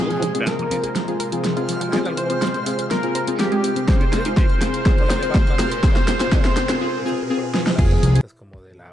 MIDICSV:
0, 0, Header, 1, 11, 480
1, 0, Start_track
1, 0, Key_signature, -4, "minor"
1, 0, Tempo, 487805
1, 1902, Time_signature, 4, 2, 24, 8
1, 8080, End_track
2, 0, Start_track
2, 0, Title_t, "Synth texture"
2, 0, Program_c, 0, 99
2, 0, Note_on_c, 0, 89, 84
2, 6701, Note_off_c, 0, 89, 0
2, 8080, End_track
3, 0, Start_track
3, 0, Title_t, "Analog synth lead"
3, 0, Program_c, 1, 81
3, 0, Note_on_c, 1, 68, 108
3, 463, Note_on_c, 1, 70, 101
3, 478, Note_off_c, 1, 68, 0
3, 1328, Note_off_c, 1, 70, 0
3, 2139, Note_on_c, 1, 72, 102
3, 2766, Note_off_c, 1, 72, 0
3, 2861, Note_on_c, 1, 70, 93
3, 3294, Note_off_c, 1, 70, 0
3, 3341, Note_on_c, 1, 67, 94
3, 3774, Note_off_c, 1, 67, 0
3, 3820, Note_on_c, 1, 72, 96
3, 4254, Note_off_c, 1, 72, 0
3, 4301, Note_on_c, 1, 72, 93
3, 4763, Note_off_c, 1, 72, 0
3, 4781, Note_on_c, 1, 72, 104
3, 5214, Note_off_c, 1, 72, 0
3, 5260, Note_on_c, 1, 72, 92
3, 5722, Note_off_c, 1, 72, 0
3, 5740, Note_on_c, 1, 72, 103
3, 6174, Note_off_c, 1, 72, 0
3, 6221, Note_on_c, 1, 72, 99
3, 6654, Note_off_c, 1, 72, 0
3, 7662, Note_on_c, 1, 68, 107
3, 8080, Note_off_c, 1, 68, 0
3, 8080, End_track
4, 0, Start_track
4, 0, Title_t, "Synth bell"
4, 0, Program_c, 2, 98
4, 0, Note_on_c, 2, 68, 90
4, 459, Note_on_c, 2, 70, 89
4, 461, Note_off_c, 2, 68, 0
4, 1326, Note_off_c, 2, 70, 0
4, 2139, Note_on_c, 2, 72, 86
4, 2766, Note_off_c, 2, 72, 0
4, 2860, Note_on_c, 2, 70, 92
4, 3294, Note_off_c, 2, 70, 0
4, 3340, Note_on_c, 2, 67, 85
4, 3774, Note_off_c, 2, 67, 0
4, 3820, Note_on_c, 2, 72, 85
4, 4254, Note_off_c, 2, 72, 0
4, 4301, Note_on_c, 2, 72, 86
4, 4762, Note_off_c, 2, 72, 0
4, 4782, Note_on_c, 2, 72, 95
4, 5215, Note_off_c, 2, 72, 0
4, 5263, Note_on_c, 2, 72, 90
4, 5724, Note_off_c, 2, 72, 0
4, 5741, Note_on_c, 2, 72, 94
4, 6174, Note_off_c, 2, 72, 0
4, 6221, Note_on_c, 2, 72, 104
4, 6654, Note_off_c, 2, 72, 0
4, 7661, Note_on_c, 2, 68, 101
4, 8080, Note_off_c, 2, 68, 0
4, 8080, End_track
5, 0, Start_track
5, 0, Title_t, "Synth stab"
5, 0, Program_c, 3, 62
5, 0, Note_on_c, 3, 60, 88
5, 0, Note_on_c, 3, 65, 82
5, 0, Note_on_c, 3, 68, 99
5, 100, Note_off_c, 3, 60, 0
5, 100, Note_off_c, 3, 65, 0
5, 100, Note_off_c, 3, 68, 0
5, 342, Note_on_c, 3, 60, 79
5, 342, Note_on_c, 3, 65, 69
5, 342, Note_on_c, 3, 68, 88
5, 672, Note_off_c, 3, 60, 0
5, 672, Note_off_c, 3, 65, 0
5, 673, Note_off_c, 3, 68, 0
5, 699, Note_on_c, 3, 60, 85
5, 700, Note_on_c, 3, 65, 81
5, 700, Note_on_c, 3, 68, 97
5, 819, Note_off_c, 3, 60, 0
5, 819, Note_off_c, 3, 68, 0
5, 820, Note_off_c, 3, 65, 0
5, 1061, Note_on_c, 3, 65, 82
5, 1061, Note_on_c, 3, 68, 104
5, 1062, Note_on_c, 3, 60, 87
5, 1177, Note_off_c, 3, 65, 0
5, 1178, Note_off_c, 3, 60, 0
5, 1178, Note_off_c, 3, 68, 0
5, 1303, Note_on_c, 3, 60, 90
5, 1303, Note_on_c, 3, 65, 81
5, 1303, Note_on_c, 3, 68, 103
5, 1514, Note_off_c, 3, 60, 0
5, 1514, Note_off_c, 3, 65, 0
5, 1514, Note_off_c, 3, 68, 0
5, 1542, Note_on_c, 3, 60, 90
5, 1542, Note_on_c, 3, 68, 100
5, 1543, Note_on_c, 3, 65, 81
5, 1873, Note_off_c, 3, 60, 0
5, 1873, Note_off_c, 3, 65, 0
5, 1873, Note_off_c, 3, 68, 0
5, 1900, Note_on_c, 3, 60, 94
5, 1901, Note_on_c, 3, 65, 85
5, 1901, Note_on_c, 3, 68, 101
5, 2020, Note_off_c, 3, 60, 0
5, 2020, Note_off_c, 3, 65, 0
5, 2020, Note_off_c, 3, 68, 0
5, 2262, Note_on_c, 3, 60, 81
5, 2263, Note_on_c, 3, 65, 76
5, 2263, Note_on_c, 3, 68, 89
5, 2593, Note_off_c, 3, 60, 0
5, 2593, Note_off_c, 3, 65, 0
5, 2593, Note_off_c, 3, 68, 0
5, 2620, Note_on_c, 3, 68, 97
5, 2621, Note_on_c, 3, 60, 87
5, 2621, Note_on_c, 3, 65, 76
5, 2740, Note_off_c, 3, 60, 0
5, 2740, Note_off_c, 3, 65, 0
5, 2740, Note_off_c, 3, 68, 0
5, 2982, Note_on_c, 3, 60, 88
5, 2982, Note_on_c, 3, 65, 84
5, 2982, Note_on_c, 3, 68, 102
5, 3098, Note_off_c, 3, 60, 0
5, 3098, Note_off_c, 3, 65, 0
5, 3098, Note_off_c, 3, 68, 0
5, 3222, Note_on_c, 3, 60, 93
5, 3223, Note_on_c, 3, 65, 87
5, 3223, Note_on_c, 3, 68, 100
5, 3434, Note_off_c, 3, 60, 0
5, 3434, Note_off_c, 3, 65, 0
5, 3434, Note_off_c, 3, 68, 0
5, 3464, Note_on_c, 3, 56, 100
5, 3464, Note_on_c, 3, 60, 92
5, 3464, Note_on_c, 3, 65, 86
5, 3793, Note_off_c, 3, 56, 0
5, 3793, Note_off_c, 3, 65, 0
5, 3794, Note_off_c, 3, 60, 0
5, 3821, Note_on_c, 3, 65, 77
5, 3821, Note_on_c, 3, 68, 94
5, 3822, Note_on_c, 3, 60, 87
5, 3940, Note_off_c, 3, 65, 0
5, 3940, Note_off_c, 3, 68, 0
5, 3941, Note_off_c, 3, 60, 0
5, 4183, Note_on_c, 3, 60, 73
5, 4183, Note_on_c, 3, 65, 67
5, 4184, Note_on_c, 3, 68, 84
5, 4513, Note_off_c, 3, 60, 0
5, 4513, Note_off_c, 3, 65, 0
5, 4513, Note_off_c, 3, 68, 0
5, 4542, Note_on_c, 3, 60, 81
5, 4542, Note_on_c, 3, 65, 75
5, 4542, Note_on_c, 3, 68, 88
5, 4661, Note_off_c, 3, 60, 0
5, 4661, Note_off_c, 3, 65, 0
5, 4661, Note_off_c, 3, 68, 0
5, 4782, Note_on_c, 3, 65, 80
5, 4782, Note_on_c, 3, 68, 99
5, 4783, Note_on_c, 3, 60, 89
5, 4901, Note_off_c, 3, 60, 0
5, 4901, Note_off_c, 3, 65, 0
5, 4901, Note_off_c, 3, 68, 0
5, 5145, Note_on_c, 3, 60, 75
5, 5145, Note_on_c, 3, 65, 70
5, 5145, Note_on_c, 3, 68, 83
5, 5474, Note_off_c, 3, 60, 0
5, 5474, Note_off_c, 3, 65, 0
5, 5474, Note_off_c, 3, 68, 0
5, 5502, Note_on_c, 3, 60, 78
5, 5502, Note_on_c, 3, 65, 74
5, 5502, Note_on_c, 3, 68, 85
5, 5621, Note_off_c, 3, 60, 0
5, 5621, Note_off_c, 3, 65, 0
5, 5621, Note_off_c, 3, 68, 0
5, 5741, Note_on_c, 3, 60, 91
5, 5741, Note_on_c, 3, 65, 88
5, 5741, Note_on_c, 3, 68, 101
5, 5860, Note_off_c, 3, 65, 0
5, 5860, Note_off_c, 3, 68, 0
5, 5861, Note_off_c, 3, 60, 0
5, 6103, Note_on_c, 3, 60, 80
5, 6103, Note_on_c, 3, 65, 75
5, 6103, Note_on_c, 3, 68, 83
5, 6202, Note_off_c, 3, 60, 0
5, 6203, Note_off_c, 3, 65, 0
5, 6203, Note_off_c, 3, 68, 0
5, 6221, Note_on_c, 3, 60, 102
5, 6221, Note_on_c, 3, 65, 91
5, 6221, Note_on_c, 3, 68, 106
5, 6340, Note_off_c, 3, 60, 0
5, 6340, Note_off_c, 3, 65, 0
5, 6340, Note_off_c, 3, 68, 0
5, 6582, Note_on_c, 3, 68, 85
5, 6583, Note_on_c, 3, 60, 78
5, 6583, Note_on_c, 3, 65, 71
5, 6682, Note_off_c, 3, 60, 0
5, 6682, Note_off_c, 3, 68, 0
5, 6683, Note_off_c, 3, 65, 0
5, 6700, Note_on_c, 3, 60, 100
5, 6701, Note_on_c, 3, 65, 92
5, 6701, Note_on_c, 3, 68, 107
5, 6820, Note_off_c, 3, 60, 0
5, 6820, Note_off_c, 3, 65, 0
5, 6820, Note_off_c, 3, 68, 0
5, 6940, Note_on_c, 3, 65, 92
5, 6941, Note_on_c, 3, 60, 99
5, 6941, Note_on_c, 3, 68, 115
5, 7060, Note_off_c, 3, 60, 0
5, 7060, Note_off_c, 3, 65, 0
5, 7060, Note_off_c, 3, 68, 0
5, 7182, Note_on_c, 3, 60, 102
5, 7182, Note_on_c, 3, 65, 91
5, 7183, Note_on_c, 3, 68, 114
5, 7301, Note_off_c, 3, 60, 0
5, 7301, Note_off_c, 3, 65, 0
5, 7301, Note_off_c, 3, 68, 0
5, 7422, Note_on_c, 3, 60, 95
5, 7422, Note_on_c, 3, 65, 88
5, 7422, Note_on_c, 3, 68, 104
5, 7541, Note_off_c, 3, 60, 0
5, 7541, Note_off_c, 3, 65, 0
5, 7541, Note_off_c, 3, 68, 0
5, 7661, Note_on_c, 3, 68, 105
5, 7662, Note_on_c, 3, 60, 97
5, 7662, Note_on_c, 3, 65, 87
5, 7780, Note_off_c, 3, 68, 0
5, 7781, Note_off_c, 3, 60, 0
5, 7781, Note_off_c, 3, 65, 0
5, 8024, Note_on_c, 3, 68, 85
5, 8025, Note_on_c, 3, 60, 78
5, 8025, Note_on_c, 3, 65, 73
5, 8080, Note_off_c, 3, 60, 0
5, 8080, Note_off_c, 3, 65, 0
5, 8080, Note_off_c, 3, 68, 0
5, 8080, End_track
6, 0, Start_track
6, 0, Title_t, "Synth pluck"
6, 0, Program_c, 4, 84
6, 102, Note_on_c, 4, 53, 60
6, 189, Note_off_c, 4, 53, 0
6, 220, Note_on_c, 4, 53, 62
6, 310, Note_off_c, 4, 53, 0
6, 342, Note_on_c, 4, 68, 90
6, 429, Note_off_c, 4, 68, 0
6, 460, Note_on_c, 4, 53, 65
6, 549, Note_off_c, 4, 53, 0
6, 582, Note_on_c, 4, 53, 64
6, 668, Note_off_c, 4, 53, 0
6, 699, Note_on_c, 4, 53, 62
6, 789, Note_off_c, 4, 53, 0
6, 821, Note_on_c, 4, 68, 91
6, 908, Note_off_c, 4, 68, 0
6, 939, Note_on_c, 4, 53, 67
6, 1029, Note_off_c, 4, 53, 0
6, 1061, Note_on_c, 4, 53, 65
6, 1148, Note_off_c, 4, 53, 0
6, 1179, Note_on_c, 4, 70, 96
6, 1269, Note_off_c, 4, 70, 0
6, 1301, Note_on_c, 4, 53, 67
6, 1388, Note_off_c, 4, 53, 0
6, 1419, Note_on_c, 4, 53, 62
6, 1509, Note_off_c, 4, 53, 0
6, 1542, Note_on_c, 4, 65, 96
6, 1628, Note_off_c, 4, 65, 0
6, 1660, Note_on_c, 4, 53, 64
6, 1749, Note_off_c, 4, 53, 0
6, 1781, Note_on_c, 4, 53, 61
6, 1868, Note_off_c, 4, 53, 0
6, 1900, Note_on_c, 4, 68, 91
6, 1989, Note_off_c, 4, 68, 0
6, 2021, Note_on_c, 4, 60, 65
6, 2108, Note_off_c, 4, 60, 0
6, 2139, Note_on_c, 4, 60, 67
6, 2229, Note_off_c, 4, 60, 0
6, 2261, Note_on_c, 4, 72, 90
6, 2348, Note_off_c, 4, 72, 0
6, 2380, Note_on_c, 4, 60, 61
6, 2469, Note_off_c, 4, 60, 0
6, 2502, Note_on_c, 4, 60, 62
6, 2588, Note_off_c, 4, 60, 0
6, 2620, Note_on_c, 4, 60, 60
6, 2709, Note_off_c, 4, 60, 0
6, 2742, Note_on_c, 4, 72, 91
6, 2829, Note_off_c, 4, 72, 0
6, 2860, Note_on_c, 4, 60, 65
6, 2950, Note_off_c, 4, 60, 0
6, 2982, Note_on_c, 4, 60, 67
6, 3069, Note_off_c, 4, 60, 0
6, 3101, Note_on_c, 4, 72, 96
6, 3190, Note_off_c, 4, 72, 0
6, 3223, Note_on_c, 4, 60, 67
6, 3309, Note_off_c, 4, 60, 0
6, 3341, Note_on_c, 4, 60, 63
6, 3430, Note_off_c, 4, 60, 0
6, 3462, Note_on_c, 4, 68, 96
6, 3549, Note_off_c, 4, 68, 0
6, 3580, Note_on_c, 4, 60, 63
6, 3670, Note_off_c, 4, 60, 0
6, 3703, Note_on_c, 4, 60, 66
6, 3789, Note_off_c, 4, 60, 0
6, 3821, Note_on_c, 4, 68, 90
6, 3910, Note_off_c, 4, 68, 0
6, 3943, Note_on_c, 4, 60, 57
6, 4029, Note_off_c, 4, 60, 0
6, 4062, Note_on_c, 4, 60, 61
6, 4151, Note_off_c, 4, 60, 0
6, 4184, Note_on_c, 4, 72, 83
6, 4270, Note_off_c, 4, 72, 0
6, 4303, Note_on_c, 4, 60, 60
6, 4391, Note_off_c, 4, 60, 0
6, 4424, Note_on_c, 4, 60, 62
6, 4510, Note_off_c, 4, 60, 0
6, 4542, Note_on_c, 4, 60, 57
6, 4631, Note_off_c, 4, 60, 0
6, 4664, Note_on_c, 4, 72, 80
6, 4750, Note_off_c, 4, 72, 0
6, 4781, Note_on_c, 4, 68, 97
6, 4870, Note_off_c, 4, 68, 0
6, 4905, Note_on_c, 4, 60, 64
6, 4990, Note_off_c, 4, 60, 0
6, 5022, Note_on_c, 4, 60, 61
6, 5111, Note_off_c, 4, 60, 0
6, 5144, Note_on_c, 4, 72, 94
6, 5230, Note_off_c, 4, 72, 0
6, 5384, Note_on_c, 4, 60, 63
6, 5470, Note_off_c, 4, 60, 0
6, 5503, Note_on_c, 4, 60, 63
6, 5591, Note_off_c, 4, 60, 0
6, 5625, Note_on_c, 4, 72, 89
6, 5710, Note_off_c, 4, 72, 0
6, 5742, Note_on_c, 4, 68, 96
6, 5831, Note_off_c, 4, 68, 0
6, 5865, Note_on_c, 4, 60, 64
6, 5950, Note_off_c, 4, 60, 0
6, 5983, Note_on_c, 4, 60, 66
6, 6071, Note_off_c, 4, 60, 0
6, 6104, Note_on_c, 4, 72, 93
6, 6189, Note_off_c, 4, 72, 0
6, 6222, Note_on_c, 4, 68, 97
6, 6310, Note_off_c, 4, 68, 0
6, 6344, Note_on_c, 4, 60, 65
6, 6430, Note_off_c, 4, 60, 0
6, 6462, Note_on_c, 4, 60, 64
6, 6550, Note_off_c, 4, 60, 0
6, 6583, Note_on_c, 4, 72, 92
6, 6669, Note_off_c, 4, 72, 0
6, 7661, Note_on_c, 4, 65, 98
6, 7750, Note_off_c, 4, 65, 0
6, 7783, Note_on_c, 4, 53, 65
6, 7869, Note_off_c, 4, 53, 0
6, 7902, Note_on_c, 4, 53, 65
6, 7990, Note_off_c, 4, 53, 0
6, 8023, Note_on_c, 4, 68, 97
6, 8080, Note_off_c, 4, 68, 0
6, 8080, End_track
7, 0, Start_track
7, 0, Title_t, "Supersaw synth"
7, 0, Program_c, 5, 81
7, 0, Note_on_c, 5, 48, 77
7, 0, Note_on_c, 5, 56, 68
7, 0, Note_on_c, 5, 65, 70
7, 0, Note_on_c, 5, 72, 83
7, 3782, Note_off_c, 5, 72, 0
7, 3821, Note_on_c, 5, 70, 83
7, 6661, Note_off_c, 5, 48, 0
7, 6661, Note_off_c, 5, 56, 0
7, 6661, Note_off_c, 5, 65, 0
7, 6673, Note_off_c, 5, 70, 0
7, 7663, Note_on_c, 5, 65, 84
7, 7664, Note_on_c, 5, 48, 74
7, 7664, Note_on_c, 5, 53, 71
7, 7664, Note_on_c, 5, 56, 72
7, 8080, Note_off_c, 5, 48, 0
7, 8080, Note_off_c, 5, 53, 0
7, 8080, Note_off_c, 5, 56, 0
7, 8080, Note_off_c, 5, 65, 0
7, 8080, End_track
8, 0, Start_track
8, 0, Title_t, "Analog synth bass"
8, 0, Program_c, 6, 38
8, 7661, Note_on_c, 6, 29, 100
8, 7843, Note_off_c, 6, 29, 0
8, 7902, Note_on_c, 6, 36, 109
8, 8080, Note_off_c, 6, 36, 0
8, 8080, End_track
9, 0, Start_track
9, 0, Title_t, "Downlifter"
9, 0, Program_c, 7, 103
9, 7662, Note_on_c, 7, 60, 70
9, 8080, Note_off_c, 7, 60, 0
9, 8080, End_track
10, 0, Start_track
10, 0, Title_t, "Riser"
10, 0, Program_c, 8, 103
10, 0, Note_on_c, 8, 60, 73
10, 7662, Note_off_c, 8, 60, 0
10, 8080, End_track
11, 0, Start_track
11, 0, Title_t, "Drums"
11, 103, Note_on_c, 9, 42, 26
11, 202, Note_off_c, 9, 42, 0
11, 221, Note_on_c, 9, 46, 101
11, 319, Note_off_c, 9, 46, 0
11, 342, Note_on_c, 9, 42, 57
11, 441, Note_off_c, 9, 42, 0
11, 461, Note_on_c, 9, 38, 46
11, 461, Note_on_c, 9, 42, 54
11, 560, Note_off_c, 9, 38, 0
11, 560, Note_off_c, 9, 42, 0
11, 582, Note_on_c, 9, 42, 25
11, 681, Note_off_c, 9, 42, 0
11, 701, Note_on_c, 9, 46, 87
11, 799, Note_off_c, 9, 46, 0
11, 822, Note_on_c, 9, 42, 53
11, 921, Note_off_c, 9, 42, 0
11, 940, Note_on_c, 9, 38, 49
11, 940, Note_on_c, 9, 42, 51
11, 1039, Note_off_c, 9, 38, 0
11, 1039, Note_off_c, 9, 42, 0
11, 1063, Note_on_c, 9, 42, 27
11, 1161, Note_off_c, 9, 42, 0
11, 1180, Note_on_c, 9, 46, 107
11, 1279, Note_off_c, 9, 46, 0
11, 1302, Note_on_c, 9, 42, 55
11, 1400, Note_off_c, 9, 42, 0
11, 1420, Note_on_c, 9, 38, 54
11, 1420, Note_on_c, 9, 42, 49
11, 1519, Note_off_c, 9, 38, 0
11, 1519, Note_off_c, 9, 42, 0
11, 1543, Note_on_c, 9, 42, 27
11, 1641, Note_off_c, 9, 42, 0
11, 1660, Note_on_c, 9, 46, 91
11, 1758, Note_off_c, 9, 46, 0
11, 1783, Note_on_c, 9, 42, 54
11, 1881, Note_off_c, 9, 42, 0
11, 1900, Note_on_c, 9, 38, 59
11, 1900, Note_on_c, 9, 42, 54
11, 1998, Note_off_c, 9, 38, 0
11, 1998, Note_off_c, 9, 42, 0
11, 2021, Note_on_c, 9, 42, 26
11, 2119, Note_off_c, 9, 42, 0
11, 2139, Note_on_c, 9, 46, 106
11, 2237, Note_off_c, 9, 46, 0
11, 2262, Note_on_c, 9, 42, 52
11, 2360, Note_off_c, 9, 42, 0
11, 2380, Note_on_c, 9, 38, 61
11, 2380, Note_on_c, 9, 42, 54
11, 2479, Note_off_c, 9, 38, 0
11, 2479, Note_off_c, 9, 42, 0
11, 2503, Note_on_c, 9, 42, 24
11, 2601, Note_off_c, 9, 42, 0
11, 2620, Note_on_c, 9, 46, 94
11, 2719, Note_off_c, 9, 46, 0
11, 2743, Note_on_c, 9, 42, 51
11, 2841, Note_off_c, 9, 42, 0
11, 2861, Note_on_c, 9, 38, 64
11, 2861, Note_on_c, 9, 42, 52
11, 2959, Note_off_c, 9, 38, 0
11, 2959, Note_off_c, 9, 42, 0
11, 2983, Note_on_c, 9, 42, 25
11, 3081, Note_off_c, 9, 42, 0
11, 3100, Note_on_c, 9, 46, 109
11, 3199, Note_off_c, 9, 46, 0
11, 3222, Note_on_c, 9, 42, 56
11, 3321, Note_off_c, 9, 42, 0
11, 3340, Note_on_c, 9, 38, 69
11, 3340, Note_on_c, 9, 42, 53
11, 3438, Note_off_c, 9, 38, 0
11, 3438, Note_off_c, 9, 42, 0
11, 3462, Note_on_c, 9, 42, 26
11, 3561, Note_off_c, 9, 42, 0
11, 3581, Note_on_c, 9, 46, 99
11, 3679, Note_off_c, 9, 46, 0
11, 3703, Note_on_c, 9, 42, 54
11, 3801, Note_off_c, 9, 42, 0
11, 3820, Note_on_c, 9, 36, 115
11, 3821, Note_on_c, 9, 38, 78
11, 3821, Note_on_c, 9, 42, 52
11, 3919, Note_off_c, 9, 36, 0
11, 3919, Note_off_c, 9, 38, 0
11, 3919, Note_off_c, 9, 42, 0
11, 3944, Note_on_c, 9, 42, 25
11, 4042, Note_off_c, 9, 42, 0
11, 4061, Note_on_c, 9, 38, 72
11, 4061, Note_on_c, 9, 46, 109
11, 4159, Note_off_c, 9, 38, 0
11, 4159, Note_off_c, 9, 46, 0
11, 4182, Note_on_c, 9, 42, 53
11, 4281, Note_off_c, 9, 42, 0
11, 4300, Note_on_c, 9, 36, 109
11, 4300, Note_on_c, 9, 38, 75
11, 4300, Note_on_c, 9, 42, 51
11, 4399, Note_off_c, 9, 36, 0
11, 4399, Note_off_c, 9, 38, 0
11, 4399, Note_off_c, 9, 42, 0
11, 4423, Note_on_c, 9, 42, 25
11, 4521, Note_off_c, 9, 42, 0
11, 4541, Note_on_c, 9, 38, 79
11, 4541, Note_on_c, 9, 46, 91
11, 4639, Note_off_c, 9, 38, 0
11, 4639, Note_off_c, 9, 46, 0
11, 4664, Note_on_c, 9, 42, 53
11, 4762, Note_off_c, 9, 42, 0
11, 4781, Note_on_c, 9, 36, 122
11, 4781, Note_on_c, 9, 38, 87
11, 4781, Note_on_c, 9, 42, 51
11, 4879, Note_off_c, 9, 36, 0
11, 4879, Note_off_c, 9, 38, 0
11, 4879, Note_off_c, 9, 42, 0
11, 4903, Note_on_c, 9, 42, 26
11, 5002, Note_off_c, 9, 42, 0
11, 5021, Note_on_c, 9, 38, 82
11, 5021, Note_on_c, 9, 46, 111
11, 5119, Note_off_c, 9, 38, 0
11, 5119, Note_off_c, 9, 46, 0
11, 5142, Note_on_c, 9, 42, 49
11, 5241, Note_off_c, 9, 42, 0
11, 5260, Note_on_c, 9, 36, 109
11, 5261, Note_on_c, 9, 38, 85
11, 5261, Note_on_c, 9, 42, 52
11, 5359, Note_off_c, 9, 36, 0
11, 5360, Note_off_c, 9, 38, 0
11, 5360, Note_off_c, 9, 42, 0
11, 5384, Note_on_c, 9, 42, 26
11, 5482, Note_off_c, 9, 42, 0
11, 5501, Note_on_c, 9, 38, 96
11, 5501, Note_on_c, 9, 46, 98
11, 5600, Note_off_c, 9, 38, 0
11, 5600, Note_off_c, 9, 46, 0
11, 5623, Note_on_c, 9, 42, 51
11, 5722, Note_off_c, 9, 42, 0
11, 5740, Note_on_c, 9, 36, 121
11, 5741, Note_on_c, 9, 38, 96
11, 5741, Note_on_c, 9, 42, 55
11, 5839, Note_off_c, 9, 36, 0
11, 5840, Note_off_c, 9, 38, 0
11, 5840, Note_off_c, 9, 42, 0
11, 5863, Note_on_c, 9, 38, 80
11, 5863, Note_on_c, 9, 42, 26
11, 5962, Note_off_c, 9, 38, 0
11, 5962, Note_off_c, 9, 42, 0
11, 5981, Note_on_c, 9, 38, 94
11, 5981, Note_on_c, 9, 46, 110
11, 6079, Note_off_c, 9, 38, 0
11, 6079, Note_off_c, 9, 46, 0
11, 6102, Note_on_c, 9, 38, 89
11, 6102, Note_on_c, 9, 42, 50
11, 6201, Note_off_c, 9, 38, 0
11, 6201, Note_off_c, 9, 42, 0
11, 6220, Note_on_c, 9, 36, 113
11, 6221, Note_on_c, 9, 38, 93
11, 6221, Note_on_c, 9, 42, 51
11, 6319, Note_off_c, 9, 36, 0
11, 6319, Note_off_c, 9, 38, 0
11, 6319, Note_off_c, 9, 42, 0
11, 6343, Note_on_c, 9, 38, 85
11, 6343, Note_on_c, 9, 42, 25
11, 6441, Note_off_c, 9, 38, 0
11, 6441, Note_off_c, 9, 42, 0
11, 6461, Note_on_c, 9, 38, 95
11, 6461, Note_on_c, 9, 46, 90
11, 6560, Note_off_c, 9, 38, 0
11, 6560, Note_off_c, 9, 46, 0
11, 6583, Note_on_c, 9, 38, 90
11, 6583, Note_on_c, 9, 42, 51
11, 6682, Note_off_c, 9, 38, 0
11, 6682, Note_off_c, 9, 42, 0
11, 7422, Note_on_c, 9, 38, 65
11, 7521, Note_off_c, 9, 38, 0
11, 7543, Note_on_c, 9, 38, 76
11, 7641, Note_off_c, 9, 38, 0
11, 7661, Note_on_c, 9, 36, 112
11, 7662, Note_on_c, 9, 42, 58
11, 7662, Note_on_c, 9, 49, 110
11, 7759, Note_off_c, 9, 36, 0
11, 7761, Note_off_c, 9, 42, 0
11, 7761, Note_off_c, 9, 49, 0
11, 7784, Note_on_c, 9, 42, 28
11, 7882, Note_off_c, 9, 42, 0
11, 7902, Note_on_c, 9, 46, 103
11, 8000, Note_off_c, 9, 46, 0
11, 8024, Note_on_c, 9, 42, 60
11, 8080, Note_off_c, 9, 42, 0
11, 8080, End_track
0, 0, End_of_file